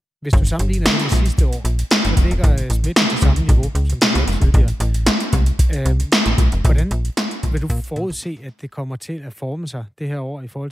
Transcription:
0.33 0.52 G1 loud
0.33 kick loud
0.33 closed hi-hat medium
0.47 closed hi-hat soft
0.59 0.89 G1 medium
0.59 closed hi-hat medium
0.73 closed hi-hat medium
0.86 snare loud
0.86 closed hi-hat loud
1.00 closed hi-hat medium
1.12 1.31 A#1 medium
1.12 kick medium
1.12 closed hi-hat medium
1.26 closed hi-hat medium
1.38 kick loud
1.38 closed hi-hat medium
1.53 closed hi-hat medium
1.65 1.84 A#1 medium
1.65 closed hi-hat medium
1.79 closed hi-hat medium
1.91 snare loud
1.91 closed hi-hat medium
2.05 2.14 G1 medium
2.05 closed hi-hat medium
2.17 2.27 F1 medium
2.17 kick loud
2.17 closed hi-hat medium
2.31 2.40 E1 medium
2.31 closed hi-hat soft
2.43 2.63 A1 loud
2.43 kick medium
2.43 closed hi-hat medium
2.58 closed hi-hat soft
2.70 2.89 A1 medium
2.70 closed hi-hat medium
2.84 closed hi-hat medium
2.96 snare loud
2.96 closed hi-hat medium
3.10 closed hi-hat medium
3.22 3.42 C#2 medium
3.22 kick medium
3.22 closed hi-hat medium
3.36 closed hi-hat medium
3.49 3.68 A1 loud
3.49 kick loud
3.49 closed hi-hat medium
3.63 closed hi-hat soft
3.75 3.94 C#2 medium
3.75 closed hi-hat medium
3.90 closed hi-hat medium
4.01 snare loud
4.01 closed hi-hat medium
4.15 4.24 C2 loud
4.15 closed hi-hat medium
4.27 4.38 F1 medium
4.27 closed hi-hat medium
4.41 4.51 E1 medium
4.41 kick medium
4.41 closed hi-hat soft
4.54 4.73 A1 loud
4.54 kick loud
4.54 closed hi-hat medium
4.68 closed hi-hat soft
4.80 5.10 A1 loud
4.80 closed hi-hat medium
4.94 closed hi-hat medium
5.06 snare loud
5.06 closed hi-hat medium
5.20 closed hi-hat soft
5.33 5.52 C2 medium
5.33 kick medium
5.33 closed hi-hat medium
5.46 closed hi-hat medium
5.59 kick loud
5.59 closed hi-hat medium
5.73 closed hi-hat soft
5.86 6.05 C2 medium
5.86 closed hi-hat medium
6.00 closed hi-hat medium
6.12 snare loud
6.12 closed hi-hat medium
6.26 6.35 A1 medium
6.26 closed hi-hat medium
6.38 6.48 A#1 medium
6.38 kick medium
6.38 closed hi-hat medium
6.52 6.61 F1 medium
6.52 closed hi-hat soft
6.65 6.84 A#1 loud
6.65 kick medium
6.65 closed hi-hat medium
6.78 closed hi-hat soft
6.91 7.10 A#1 loud
6.91 closed hi-hat medium
7.05 closed hi-hat medium
7.17 snare loud
7.17 closed hi-hat medium
7.31 closed hi-hat medium
7.43 7.63 A#1 medium
7.43 kick medium
7.43 closed hi-hat medium
7.57 closed hi-hat medium
7.70 7.80 A#2 loud
7.70 kick loud
7.70 closed hi-hat medium
7.84 closed hi-hat medium
7.96 8.06 A#2 medium
7.96 closed hi-hat medium
8.10 8.19 A#1 medium
8.10 closed hi-hat medium
8.22 snare medium
8.22 closed hi-hat medium
8.36 8.45 A#2 medium
8.36 snare medium
8.36 closed hi-hat soft
8.48 snare medium
8.48 closed hi-hat medium
8.62 8.72 F1 medium
8.62 snare medium
8.62 closed hi-hat soft

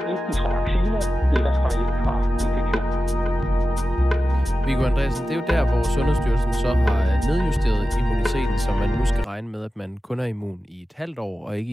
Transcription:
0.00 9.24 A#3 medium
0.00 6.17 F4 medium
0.00 9.24 A#4 medium
0.00 6.19 D#5 medium
0.00 9.24 G5 medium
0.00 6.19 G#5 medium
0.00 9.24 A#5 medium
0.33 0.63 F1 medium
0.33 cabasa medium
0.67 1.18 F1 loud
0.67 kick loud
1.01 cabasa medium
1.21 1.68 C2 medium
1.36 cross-stick medium
1.70 2.36 F1 loud
1.70 cabasa medium
2.05 kick loud
2.39 3.40 F1 loud
2.39 cabasa medium
2.73 cross-stick medium
3.08 cabasa medium
3.43 3.93 F1 loud
3.43 kick loud
3.77 cabasa soft
3.97 4.43 C2 medium
4.11 cross-stick medium
4.46 5.12 F1 loud
4.46 cabasa medium
4.80 kick loud
5.15 cabasa medium
5.49 5.81 A#1 medium
5.49 cross-stick medium
5.84 6.02 F1 medium
5.84 cabasa soft
6.04 6.17 G#1 medium
6.18 6.69 F1 loud
6.18 9.24 F4 medium
6.18 kick loud
6.53 cabasa soft
6.73 7.19 C2 medium
6.81 9.24 D5 medium
6.87 cross-stick medium
7.22 7.88 F1 loud
7.22 cabasa soft
7.56 kick loud
7.91 8.92 F1 loud
7.91 cabasa soft
8.25 cross-stick medium
8.60 cabasa soft
8.94 9.24 F1 loud
8.94 kick loud

